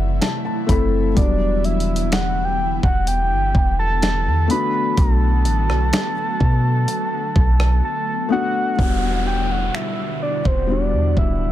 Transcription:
Already playing: 808-style bass F#1, ambient pad C3 E3 F#3 A3 E4, soft synth lead C5, felt piano D5 E5 F#5
0.21 felt piano A5, snare, closed hi-hat
0.45 felt piano A5
0.67 808-style bass F#1, felt piano A3 C4 E4 B5, kick, closed hi-hat
0.71 felt piano A4
1.14 808-style bass E1, ambient pad D3 B3, felt piano G3 B3 D4, soft synth lead D5, kick, closed hi-hat
1.19 felt piano F#3
1.64 soft synth lead E5, closed hi-hat
1.80 closed hi-hat
1.96 closed hi-hat
2.12 soft synth lead F#5, snare, closed hi-hat
2.45 soft synth lead G5
2.83 808-style bass E1, soft synth lead F#5, kick
3.07 soft synth lead G5, closed hi-hat
3.31 808-style bass G1
3.55 808-style bass E1, kick
3.79 soft synth lead A5
4.02 snare, closed hi-hat
4.26 808-style bass E2
4.48 ambient pad F#3 A3 F#4, felt piano A3 B3 D4, soft synth lead B5, closed hi-hat
4.52 felt piano F#4
4.97 808-style bass B1, soft synth lead A5, kick, closed hi-hat
5.45 808-style bass A1, closed hi-hat
5.69 808-style bass B1, cross-stick
5.93 snare, closed hi-hat
6.40 808-style bass B2, kick
6.88 closed hi-hat
7.36 808-style bass B1, kick
7.60 cross-stick
7.85 soft synth lead A5
8.29 felt piano A3 B3 D4, soft synth lead F#5
8.33 felt piano F#4
8.76 808-style bass E1, ambient pad B2 D3 G3 E4 F#5, felt piano G3 B3 D4, kick, downlifter
8.81 felt piano F#4
9.27 soft synth lead G5
9.51 soft synth lead F#5
9.75 soft synth lead E5, finger snap
10.22 soft synth lead D5
10.45 808-style bass E1, soft synth lead C5, kick
10.67 felt piano G3 B3 D4, ambient pad D4, soft synth lead D5
10.71 felt piano F#4
10.93 808-style bass E2
11.17 808-style bass D1, soft synth lead E5, kick

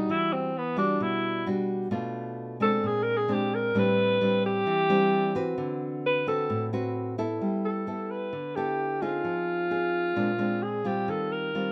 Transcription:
Already playing: nylon-string guitar G3 D4 F#4, alto saxophone D#4
0.09 nylon-string guitar E3, alto saxophone E4
0.33 alto saxophone C4
0.58 alto saxophone B3
0.77 nylon-string guitar G3 D4 F#4, alto saxophone D4
1.00 nylon-string guitar B2, alto saxophone E4
1.46 nylon-string guitar G3 D4 F#4
1.91 nylon-string guitar B2 A3 D4 F4
2.60 nylon-string guitar G#3 C4 D4, alto saxophone A4
2.83 nylon-string guitar A#2, alto saxophone G#4
3.03 alto saxophone A#4
3.17 alto saxophone G#4
3.28 nylon-string guitar G#3 C4 D4
3.33 alto saxophone G4
3.55 alto saxophone A#4
3.75 nylon-string guitar A2 G3 C4 D4
3.79 alto saxophone B4
4.21 nylon-string guitar G3 C4 D4
4.46 alto saxophone G4
4.66 nylon-string guitar E3
4.90 nylon-string guitar G3 C4 D4
5.35 nylon-string guitar C4 F#4 B4
5.58 nylon-string guitar D3
6.06 alto saxophone B4
6.27 nylon-string guitar C4 F#4 B4, alto saxophone A4
6.50 nylon-string guitar A2
6.73 nylon-string guitar C4 F#4 B4
7.18 nylon-string guitar B3 E4 A4
7.41 nylon-string guitar G3
7.65 alto saxophone A4
7.87 nylon-string guitar B3 E4 A4
8.10 alto saxophone B4
8.33 nylon-string guitar D3
8.56 nylon-string guitar B3 E4 A4, alto saxophone G4
9.02 nylon-string guitar C4 D#4 G#4, alto saxophone F4
9.24 nylon-string guitar F3
9.70 nylon-string guitar C4 D#4 G#4
10.16 nylon-string guitar A#2 G#3 C4 D4
10.38 nylon-string guitar G#3 C4 D4
10.63 alto saxophone G#4
10.84 nylon-string guitar G3 C4 F4, alto saxophone G4
11.08 nylon-string guitar D#3, alto saxophone A4
11.32 alto saxophone A#4
11.55 nylon-string guitar G3 C4 F4

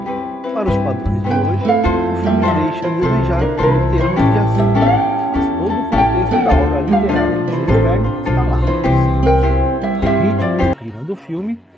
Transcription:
0.06 ukulele C4 E4 G4 B4
0.44 ukulele C4 E4 B4
0.66 upright bass G2, ukulele C4 E4 G4 B4
1.05 upright bass G2
1.24 steel-string acoustic guitar B3, ukulele C4 E4 G4 B4
1.30 ukulele B4 G5
1.61 ukulele C4 E4 B4
1.65 steel-string acoustic guitar A3, ukulele A4 F5
1.83 upright bass F2, ukulele E4 F4 A4 C5
2.23 steel-string acoustic guitar G3, ukulele G4 E5
2.42 steel-string acoustic guitar F3, ukulele E4 F4 A4 C5
2.47 ukulele F4 D5
2.82 steel-string acoustic guitar E3, ukulele E4 C5
3.01 upright bass C2, steel-string acoustic guitar C3, ukulele C4 E4 F4 A4 C5
3.36 steel-string acoustic guitar D3, ukulele E4 F4 C5
3.41 ukulele D4 A#4
3.57 upright bass C2, steel-string acoustic guitar E3, ukulele E4 F4 A4 C5
3.62 ukulele E4 C5
3.94 ukulele E4 F4 C5
3.98 steel-string acoustic guitar E3, ukulele E4 C#5
4.16 upright bass A1, ukulele C#4 E4 G4 A4
4.55 steel-string acoustic guitar G3, ukulele G4
4.59 ukulele E5
4.75 ukulele C#4 E4 G4 A4, steel-string acoustic guitar C#4
4.81 ukulele C#5 G5
5.33 upright bass E2, ukulele C#4 E4 G4 A4
5.69 ukulele C#4 E4 A4
5.92 upright bass A1, ukulele C#4 E4 G4 A4, steel-string acoustic guitar C#4
5.96 ukulele C#5 G5
6.28 steel-string acoustic guitar A3, ukulele C#4 E4 A4
6.32 ukulele A4 F5
6.49 upright bass D2, ukulele D4 F4 A4 C5
6.88 steel-string acoustic guitar G3, ukulele G4
6.93 ukulele E5
7.09 steel-string acoustic guitar F3, ukulele D4 F4 A4 C5
7.14 ukulele F4 D5
7.48 steel-string acoustic guitar E3
7.52 ukulele E4 C5
7.68 upright bass A1, steel-string acoustic guitar C3, ukulele D4 F4 A4 C5
7.72 ukulele C4 A4
8.04 ukulele D4 F4 C5
8.25 upright bass B1, ukulele D4 F4 A4 C5
8.62 ukulele D4 F4 C5
8.67 steel-string acoustic guitar E3, ukulele E4 C5
8.84 upright bass C2, ukulele C4 E4 G4 C5
9.23 steel-string acoustic guitar C4, ukulele A#4
9.27 ukulele G5
9.43 ukulele C4 E4 G4 C5
9.82 steel-string acoustic guitar G3, ukulele G4 E5
10.02 upright bass G2, steel-string acoustic guitar G3, ukulele C4 E4 G4 C5
10.06 ukulele E5
10.38 steel-string acoustic guitar F3, ukulele C4 E4 F4 C5 D5
10.58 upright bass F2, steel-string acoustic guitar E3, ukulele C4 E4 G4 C5
10.64 ukulele E4 C5

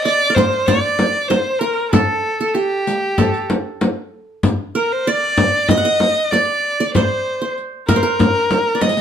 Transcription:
0.04 violin D5, qanun D5
0.30 qanun A#4
0.35 violin C5, qanun C5, riq, frame drum
0.66 violin D5, qanun D5, riq, frame drum
0.84 riq
0.99 riq, frame drum
1.28 violin C5, qanun C5, riq, frame drum
1.59 violin A#4, qanun A#4
1.91 violin A4, qanun A4, riq, frame drum
2.41 qanun A4
2.48 violin A4
2.54 violin G4, qanun G4
2.87 riq
3.18 qanun A4, riq, frame drum
3.34 riq
3.50 riq, frame drum
3.81 riq, frame drum
4.43 riq, frame drum
4.75 qanun A#4, violin A#4
4.92 violin C5
5.07 qanun D5, violin D5
5.37 riq, frame drum
5.68 violin D#5, qanun D#5, riq, frame drum
5.78 qanun F#5
5.85 qanun D#5, riq
6.00 riq, frame drum
6.31 violin D5, qanun D5, riq, frame drum
6.80 qanun D5
6.94 violin C5, qanun C5, riq, frame drum
7.42 qanun C5
7.58 riq
7.87 violin A#4, qanun A#4, riq, frame drum
7.96 qanun C5
8.03 qanun A#4
8.19 riq, frame drum
8.35 riq
8.51 riq, frame drum
8.75 qanun D5
8.81 qanun D#5, violin D#5, riq, frame drum
8.89 riq
8.97 riq

